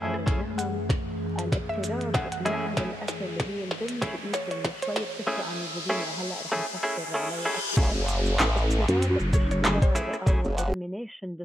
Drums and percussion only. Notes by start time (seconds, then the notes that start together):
0.14 cross-stick
0.27 kick, snare, closed hi-hat
0.59 closed hi-hat, shaker
0.89 kick, snare, closed hi-hat
1.39 closed hi-hat
1.52 kick, snare, closed hi-hat
1.84 closed hi-hat, shaker
2.01 closed hi-hat
2.14 kick, snare, closed hi-hat
2.32 closed hi-hat
2.46 cross-stick, closed hi-hat
2.77 kick, snare, closed hi-hat
3.08 snare, closed hi-hat, shaker
3.40 kick, snare, closed hi-hat
3.71 snare
3.88 closed hi-hat
4.02 kick, snare, closed hi-hat
4.34 snare, closed hi-hat, shaker
4.51 closed hi-hat
4.64 kick, snare, closed hi-hat
4.82 closed hi-hat
4.96 snare, closed hi-hat
7.77 kick, closed hi-hat, crash, shaker
7.95 shaker
8.09 closed hi-hat, shaker
8.26 shaker
8.40 clap, closed hi-hat, shaker
8.57 shaker
8.71 shaker
8.88 closed hi-hat, shaker
9.02 closed hi-hat, shaker
9.20 shaker
9.33 kick, closed hi-hat, shaker
9.51 closed hi-hat, shaker
9.65 clap, closed hi-hat, shaker
9.82 kick, closed hi-hat, shaker
9.96 closed hi-hat, shaker
10.14 cross-stick, shaker
10.27 kick, closed hi-hat, shaker
10.45 shaker
10.58 closed hi-hat, shaker